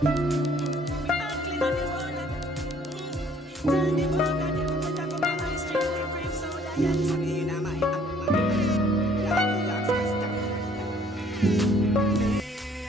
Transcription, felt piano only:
0, 0, Header, 1, 2, 480
1, 0, Start_track
1, 0, Tempo, 1034483
1, 23, Time_signature, 4, 2, 24, 8
1, 5753, End_track
2, 0, Start_track
2, 0, Title_t, "Felt piano"
2, 0, Program_c, 0, 0
2, 0, Control_c, 0, 64, 127
2, 8, Note_on_c, 0, 50, 64
2, 20, Note_on_c, 0, 60, 58
2, 28, Control_c, 0, 64, 0
2, 31, Note_on_c, 0, 62, 56
2, 43, Note_on_c, 0, 65, 71
2, 123, Control_c, 0, 64, 127
2, 1677, Note_off_c, 0, 50, 0
2, 1683, Note_off_c, 0, 60, 0
2, 1688, Note_on_c, 0, 51, 70
2, 1689, Note_off_c, 0, 62, 0
2, 1695, Note_off_c, 0, 65, 0
2, 1700, Note_on_c, 0, 61, 63
2, 1709, Control_c, 0, 64, 0
2, 1712, Note_on_c, 0, 65, 61
2, 1724, Note_on_c, 0, 66, 76
2, 1784, Control_c, 0, 64, 127
2, 3117, Note_off_c, 0, 51, 0
2, 3123, Note_off_c, 0, 61, 0
2, 3129, Note_off_c, 0, 65, 0
2, 3135, Note_off_c, 0, 66, 0
2, 3138, Note_on_c, 0, 51, 50
2, 3144, Note_on_c, 0, 61, 47
2, 3150, Note_on_c, 0, 65, 46
2, 3156, Note_on_c, 0, 66, 52
2, 3849, Note_on_c, 0, 44, 63
2, 3860, Note_on_c, 0, 54, 59
2, 3861, Note_off_c, 0, 51, 0
2, 3864, Note_off_c, 0, 61, 0
2, 3867, Note_off_c, 0, 65, 0
2, 3869, Note_off_c, 0, 66, 0
2, 3869, Control_c, 0, 64, 0
2, 3872, Note_on_c, 0, 59, 56
2, 3884, Note_on_c, 0, 71, 74
2, 3949, Control_c, 0, 64, 127
2, 5278, Note_off_c, 0, 44, 0
2, 5283, Note_off_c, 0, 54, 0
2, 5289, Note_off_c, 0, 59, 0
2, 5295, Note_off_c, 0, 71, 0
2, 5298, Note_on_c, 0, 44, 60
2, 5303, Note_on_c, 0, 54, 58
2, 5309, Note_on_c, 0, 59, 54
2, 5315, Note_on_c, 0, 68, 64
2, 5753, Note_off_c, 0, 44, 0
2, 5753, Note_off_c, 0, 54, 0
2, 5753, Note_off_c, 0, 59, 0
2, 5753, Note_off_c, 0, 68, 0
2, 5753, End_track
0, 0, End_of_file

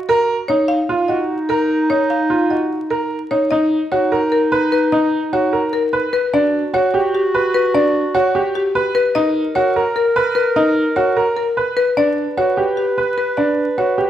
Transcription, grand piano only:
0, 0, Header, 1, 2, 480
1, 0, Start_track
1, 0, Tempo, 402685
1, 827, Time_signature, 7, 3, 24, 8
1, 16802, End_track
2, 0, Start_track
2, 0, Title_t, "Grand piano"
2, 0, Program_c, 0, 0
2, 107, Note_on_c, 0, 70, 106
2, 419, Note_off_c, 0, 70, 0
2, 589, Note_on_c, 0, 63, 79
2, 900, Note_off_c, 0, 63, 0
2, 1064, Note_on_c, 0, 65, 84
2, 1302, Note_on_c, 0, 66, 72
2, 1378, Note_off_c, 0, 65, 0
2, 1618, Note_off_c, 0, 66, 0
2, 1783, Note_on_c, 0, 70, 94
2, 2098, Note_off_c, 0, 70, 0
2, 2266, Note_on_c, 0, 63, 71
2, 2579, Note_off_c, 0, 63, 0
2, 2740, Note_on_c, 0, 65, 81
2, 2985, Note_on_c, 0, 66, 58
2, 3057, Note_off_c, 0, 65, 0
2, 3299, Note_off_c, 0, 66, 0
2, 3464, Note_on_c, 0, 70, 82
2, 3778, Note_off_c, 0, 70, 0
2, 3947, Note_on_c, 0, 63, 67
2, 4174, Note_off_c, 0, 63, 0
2, 4191, Note_on_c, 0, 63, 84
2, 4501, Note_off_c, 0, 63, 0
2, 4671, Note_on_c, 0, 66, 95
2, 4909, Note_on_c, 0, 70, 91
2, 4981, Note_off_c, 0, 66, 0
2, 5220, Note_off_c, 0, 70, 0
2, 5386, Note_on_c, 0, 71, 96
2, 5699, Note_off_c, 0, 71, 0
2, 5868, Note_on_c, 0, 63, 85
2, 6180, Note_off_c, 0, 63, 0
2, 6352, Note_on_c, 0, 66, 96
2, 6587, Note_on_c, 0, 70, 80
2, 6661, Note_off_c, 0, 66, 0
2, 6899, Note_off_c, 0, 70, 0
2, 7067, Note_on_c, 0, 71, 89
2, 7379, Note_off_c, 0, 71, 0
2, 7551, Note_on_c, 0, 62, 87
2, 7861, Note_off_c, 0, 62, 0
2, 8029, Note_on_c, 0, 66, 102
2, 8271, Note_on_c, 0, 67, 89
2, 8340, Note_off_c, 0, 66, 0
2, 8581, Note_off_c, 0, 67, 0
2, 8755, Note_on_c, 0, 71, 94
2, 9062, Note_off_c, 0, 71, 0
2, 9230, Note_on_c, 0, 62, 86
2, 9540, Note_off_c, 0, 62, 0
2, 9711, Note_on_c, 0, 66, 112
2, 9953, Note_on_c, 0, 67, 91
2, 10021, Note_off_c, 0, 66, 0
2, 10261, Note_off_c, 0, 67, 0
2, 10432, Note_on_c, 0, 71, 96
2, 10741, Note_off_c, 0, 71, 0
2, 10910, Note_on_c, 0, 63, 93
2, 11220, Note_off_c, 0, 63, 0
2, 11391, Note_on_c, 0, 66, 105
2, 11636, Note_on_c, 0, 70, 91
2, 11701, Note_off_c, 0, 66, 0
2, 11942, Note_off_c, 0, 70, 0
2, 12110, Note_on_c, 0, 71, 99
2, 12420, Note_off_c, 0, 71, 0
2, 12588, Note_on_c, 0, 63, 89
2, 12899, Note_off_c, 0, 63, 0
2, 13068, Note_on_c, 0, 66, 101
2, 13309, Note_on_c, 0, 70, 89
2, 13380, Note_off_c, 0, 66, 0
2, 13620, Note_off_c, 0, 70, 0
2, 13792, Note_on_c, 0, 71, 89
2, 14101, Note_off_c, 0, 71, 0
2, 14268, Note_on_c, 0, 62, 84
2, 14580, Note_off_c, 0, 62, 0
2, 14749, Note_on_c, 0, 66, 95
2, 14986, Note_on_c, 0, 67, 83
2, 15060, Note_off_c, 0, 66, 0
2, 15299, Note_off_c, 0, 67, 0
2, 15468, Note_on_c, 0, 71, 82
2, 15780, Note_off_c, 0, 71, 0
2, 15947, Note_on_c, 0, 62, 76
2, 16259, Note_off_c, 0, 62, 0
2, 16425, Note_on_c, 0, 66, 82
2, 16663, Note_on_c, 0, 67, 82
2, 16738, Note_off_c, 0, 66, 0
2, 16802, Note_off_c, 0, 67, 0
2, 16802, End_track
0, 0, End_of_file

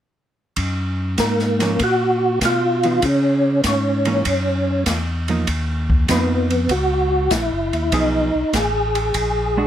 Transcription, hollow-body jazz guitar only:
0, 0, Header, 1, 2, 480
1, 0, Start_track
1, 0, Key_signature, 6, "major"
1, 0, Tempo, 612245
1, 454, Time_signature, 4, 2, 24, 8
1, 7580, End_track
2, 0, Start_track
2, 0, Title_t, "Hollow-body jazz guitar"
2, 0, Program_c, 0, 26
2, 1265, Note_on_c, 0, 53, 49
2, 1272, Note_on_c, 0, 58, 55
2, 1274, Note_on_c, 0, 61, 56
2, 1400, Note_off_c, 0, 53, 0
2, 1403, Note_off_c, 0, 58, 0
2, 1405, Note_off_c, 0, 61, 0
2, 2234, Note_on_c, 0, 52, 48
2, 2239, Note_on_c, 0, 59, 44
2, 2240, Note_on_c, 0, 63, 46
2, 2365, Note_off_c, 0, 52, 0
2, 2367, Note_off_c, 0, 59, 0
2, 2368, Note_off_c, 0, 63, 0
2, 3188, Note_on_c, 0, 52, 54
2, 3191, Note_on_c, 0, 58, 55
2, 3199, Note_on_c, 0, 61, 65
2, 3321, Note_off_c, 0, 52, 0
2, 3323, Note_off_c, 0, 58, 0
2, 3327, Note_off_c, 0, 61, 0
2, 4150, Note_on_c, 0, 53, 46
2, 4155, Note_on_c, 0, 58, 53
2, 4160, Note_on_c, 0, 63, 52
2, 4282, Note_off_c, 0, 53, 0
2, 4285, Note_off_c, 0, 58, 0
2, 4287, Note_off_c, 0, 63, 0
2, 4774, Note_on_c, 0, 53, 47
2, 4780, Note_on_c, 0, 58, 48
2, 4787, Note_on_c, 0, 63, 54
2, 5070, Note_off_c, 0, 53, 0
2, 5074, Note_off_c, 0, 58, 0
2, 5077, Note_off_c, 0, 63, 0
2, 6215, Note_on_c, 0, 53, 49
2, 6217, Note_on_c, 0, 59, 52
2, 6219, Note_on_c, 0, 63, 53
2, 6225, Note_on_c, 0, 68, 56
2, 6510, Note_off_c, 0, 53, 0
2, 6511, Note_off_c, 0, 59, 0
2, 6512, Note_off_c, 0, 63, 0
2, 6515, Note_off_c, 0, 68, 0
2, 7505, Note_on_c, 0, 56, 52
2, 7510, Note_on_c, 0, 62, 64
2, 7512, Note_on_c, 0, 66, 65
2, 7580, Note_off_c, 0, 56, 0
2, 7580, Note_off_c, 0, 62, 0
2, 7580, Note_off_c, 0, 66, 0
2, 7580, End_track
0, 0, End_of_file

